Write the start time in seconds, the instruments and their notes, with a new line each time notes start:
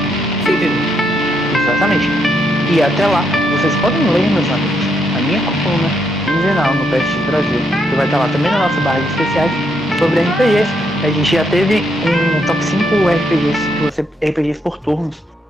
Already playing: distorted electric guitar D4
0.10 distorted electric guitar G2 D3 G3 A#3 D4
0.46 distorted electric guitar D3 F3 A3 D4, clean electric guitar A4
0.83 distorted electric guitar D3 F3 A3 D4
0.99 clean electric guitar A4
1.18 distorted electric guitar D3 F3 A3 D4
1.55 distorted electric guitar D3 F3 A3 D4, clean electric guitar C5
1.91 distorted electric guitar D3 F3 A3 D4
2.25 distorted electric guitar D3 F3 A3, clean electric guitar D5
2.29 distorted electric guitar D4
2.65 distorted electric guitar D3 F3 A3 D4
3.00 distorted electric guitar G2 D3 G3 A#3 D4
3.34 distorted electric guitar G2 D3 G3 A#3 D4, clean electric guitar D5
3.72 distorted electric guitar G2 D3 G3 A#3 D4
4.08 distorted electric guitar G2 D3 G3 A#3 D4
4.44 distorted electric guitar G2 D3 G3 A#3 D4
4.80 distorted electric guitar G2 D3 G3 A#3 D4
5.17 distorted electric guitar G2 D3 G3 A#3 D4
5.53 distorted electric guitar G2 D3 G3 A#3 D4
5.89 distorted electric guitar G2 D3 G3 A#3 D4
6.26 distorted electric guitar D3 F3 A3 D4, clean electric guitar C5
6.63 distorted electric guitar D3 F3 A3 D4, clean electric guitar D5
6.99 distorted electric guitar D3 F3 A3 D4, clean electric guitar D5
7.36 distorted electric guitar D3 F3 A3 D4
7.72 distorted electric guitar D3 F3 A3 D4, clean electric guitar A4
8.08 distorted electric guitar D3 F3 A3 D4
8.44 distorted electric guitar D3 F3 A3 D4, clean electric guitar C5
8.80 distorted electric guitar G2 D3 G3 A#3 D4
9.16 distorted electric guitar G2 D3 G3 A#3 D4, clean electric guitar A#4
9.52 distorted electric guitar G2 D3 G3 A#3 D4
9.89 distorted electric guitar G2 D3 G3 A#3 D4, clean electric guitar A4
10.25 distorted electric guitar G2 D3 G3 A#3 D4, clean electric guitar G4
10.60 distorted electric guitar G2 D3 G3 A#3 D4
10.97 distorted electric guitar G2 D3 G3 A#3 D4
11.21 clean electric guitar F4
11.34 distorted electric guitar G2 D3 G3 A#3 D4
11.69 distorted electric guitar G2 D3 G3 A#3 D4
12.07 distorted electric guitar D3 F3 A3 D4, clean electric guitar C5
12.43 distorted electric guitar D3 F3 A3 D4, clean electric guitar D5
12.79 distorted electric guitar D3 F3 A3 D4, clean electric guitar D5
13.16 distorted electric guitar D3 F3 A3 D4
13.51 distorted electric guitar D3 F3 A3 D4, clean electric guitar A4